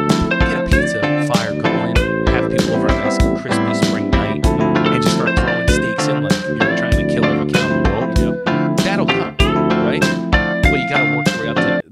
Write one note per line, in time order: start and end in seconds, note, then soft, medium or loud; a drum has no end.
0.00 0.28 D2 medium
0.00 0.31 A4 medium
0.08 0.93 F3 medium
0.08 0.93 A3 medium
0.08 0.94 C4 medium
0.08 0.94 E4 medium
0.08 snare loud
0.08 closed hi-hat medium
0.31 0.73 C5 medium
0.41 0.59 D3 medium
0.41 0.59 C4 medium
0.41 0.60 F4 medium
0.41 0.60 A4 medium
0.41 kick medium
0.71 0.84 D2 loud
0.71 2.00 D5 loud
0.71 kick loud
0.71 closed hi-hat medium
1.02 1.28 D3 medium
1.02 1.21 D3 medium
1.02 1.22 C4 medium
1.02 1.22 F4 medium
1.02 1.22 A4 medium
1.34 1.41 D2 soft
1.34 snare loud
1.34 closed hi-hat medium
1.49 1.62 D2 medium
1.63 1.78 A1 medium
1.63 1.83 D3 medium
1.63 1.95 F3 medium
1.63 1.95 A3 medium
1.63 1.96 C4 medium
1.63 1.84 C4 medium
1.63 1.96 E4 medium
1.63 1.84 F4 medium
1.63 1.84 A4 medium
1.80 1.88 D2 soft
1.96 2.99 A1 medium
1.96 3.16 C5 medium
1.96 kick medium
1.96 closed hi-hat medium
2.27 2.45 A2 medium
2.27 2.46 G3 medium
2.27 2.46 C4 medium
2.27 2.46 E4 medium
2.27 kick medium
2.58 snare medium
2.58 closed hi-hat medium
2.72 2.94 G3 medium
2.72 2.94 B3 medium
2.72 2.95 C4 medium
2.72 2.95 E4 medium
2.85 3.07 A2 medium
2.85 3.08 G3 medium
2.85 3.08 C4 medium
2.85 2.89 D#5 medium
2.85 kick medium
2.90 3.08 E4 medium
2.90 3.04 E5 medium
2.90 snare soft
3.03 3.35 G3 medium
3.03 3.36 B3 medium
3.03 3.36 C4 medium
3.03 3.36 E4 medium
3.03 3.65 E5 medium
3.20 3.33 A1 loud
3.20 kick loud
3.20 closed hi-hat medium
3.49 3.77 A2 medium
3.49 3.69 A2 medium
3.49 4.13 G3 medium
3.49 3.70 G3 medium
3.49 4.14 B3 medium
3.49 4.14 C4 medium
3.49 3.70 C4 medium
3.49 4.14 E4 medium
3.49 3.70 E4 medium
3.68 4.42 E5 medium
3.82 3.96 A2 medium
3.82 snare loud
3.82 closed hi-hat medium
3.98 4.12 G2 medium
4.13 4.27 E2 medium
4.13 4.31 A2 medium
4.13 4.32 G3 medium
4.13 4.32 C4 medium
4.13 4.32 E4 medium
4.13 kick medium
4.28 4.42 D2 medium
4.43 5.24 D2 medium
4.43 4.54 F3 medium
4.43 4.54 A3 medium
4.43 4.54 C4 medium
4.43 4.55 E4 medium
4.43 4.75 A4 medium
4.43 kick loud
4.43 closed hi-hat medium
4.58 4.91 F3 medium
4.58 4.91 A3 medium
4.58 4.91 C4 medium
4.58 4.92 E4 loud
4.75 4.94 D3 medium
4.75 4.94 A3 medium
4.75 4.94 C4 medium
4.75 4.94 F4 medium
4.86 5.27 A4 medium
5.06 5.90 F3 medium
5.06 5.90 A3 medium
5.06 5.91 C4 medium
5.06 5.91 E4 medium
5.06 snare medium
5.06 closed hi-hat medium
5.27 5.48 C5 medium
5.37 5.56 D3 medium
5.37 5.56 A3 medium
5.37 5.56 C4 medium
5.37 5.56 F4 medium
5.37 kick medium
5.48 5.69 D5 medium
5.68 5.81 D2 loud
5.68 6.64 C5 medium
5.68 kick loud
5.68 closed hi-hat medium
5.98 6.17 D3 medium
5.98 6.25 D3 medium
5.98 6.18 A3 medium
5.98 6.18 C4 medium
5.98 6.18 F4 medium
6.30 6.38 D2 soft
6.30 snare loud
6.30 closed hi-hat medium
6.45 6.58 D2 medium
6.60 6.74 A1 medium
6.60 6.79 D3 medium
6.60 7.35 F3 medium
6.60 7.35 A3 medium
6.60 6.80 A3 medium
6.60 6.80 C4 medium
6.60 7.35 C4 medium
6.60 7.35 E4 medium
6.60 6.80 F4 medium
6.60 7.23 D5 loud
6.76 6.84 D2 soft
6.92 7.95 D2 medium
6.92 kick loud
6.92 closed hi-hat medium
7.23 7.41 D3 medium
7.23 7.42 A3 medium
7.23 7.42 C4 medium
7.23 7.42 F4 medium
7.23 7.32 D5 medium
7.54 8.15 C5 medium
7.54 snare medium
7.54 closed hi-hat soft
7.69 7.90 F3 medium
7.69 7.90 A3 medium
7.69 7.91 C4 medium
7.69 7.91 E4 medium
7.85 8.03 D3 medium
7.85 8.04 A3 medium
7.85 8.04 C4 medium
7.85 8.04 F4 medium
7.85 kick medium
7.99 8.32 F3 medium
7.99 8.32 A3 medium
7.99 8.32 C4 medium
7.99 8.33 E4 medium
8.15 8.29 D2 loud
8.15 8.43 B4 medium
8.15 kick loud
8.15 closed hi-hat medium
8.46 8.72 D3 medium
8.46 8.65 D3 medium
8.46 9.10 F3 medium
8.46 9.10 A3 medium
8.46 8.66 A3 medium
8.46 9.10 C4 medium
8.46 8.66 C4 medium
8.46 9.11 E4 loud
8.46 8.66 F4 medium
8.78 8.86 D2 soft
8.78 snare loud
8.78 closed hi-hat medium
8.93 9.06 D2 medium
9.09 9.22 A1 medium
9.09 9.27 D3 medium
9.09 9.28 A3 medium
9.09 9.28 C4 medium
9.09 9.28 F4 medium
9.09 9.18 G4 medium
9.25 9.32 D2 soft
9.39 10.20 D2 loud
9.39 9.50 F3 medium
9.39 9.50 A3 medium
9.39 9.50 C4 medium
9.39 9.51 E4 medium
9.39 10.01 A4 medium
9.39 kick loud
9.39 closed hi-hat medium
9.54 9.86 F3 medium
9.54 9.87 A3 medium
9.54 9.87 C4 medium
9.54 9.87 E4 medium
9.70 9.89 D3 medium
9.70 9.89 A3 medium
9.70 9.90 C4 medium
9.70 9.90 F4 medium
10.00 10.85 F3 medium
10.00 10.86 A3 medium
10.00 10.86 C4 medium
10.00 10.86 E4 medium
10.00 10.10 C5 medium
10.00 snare medium
10.00 closed hi-hat medium
10.33 10.51 D3 medium
10.33 10.52 A3 medium
10.33 10.52 C4 medium
10.33 10.52 F4 medium
10.33 10.65 D5 medium
10.33 kick medium
10.63 10.77 D2 loud
10.63 10.95 F5 loud
10.63 kick loud
10.63 closed hi-hat medium
10.94 11.13 D3 medium
10.94 11.20 D3 medium
10.94 11.13 A3 medium
10.94 11.14 C4 medium
10.94 11.14 F4 medium
10.94 11.27 F5 loud
11.26 11.34 D2 soft
11.26 11.58 C5 medium
11.26 snare loud
11.26 closed hi-hat medium
11.41 11.54 D2 medium
11.55 11.70 A1 medium
11.55 11.75 D3 medium
11.55 11.80 F3 medium
11.55 11.80 A3 medium
11.55 11.75 A3 medium
11.55 11.80 C4 medium
11.55 11.76 C4 medium
11.55 11.80 D4 medium
11.55 11.76 F4 medium
11.55 11.80 D5 medium
11.72 11.80 D2 soft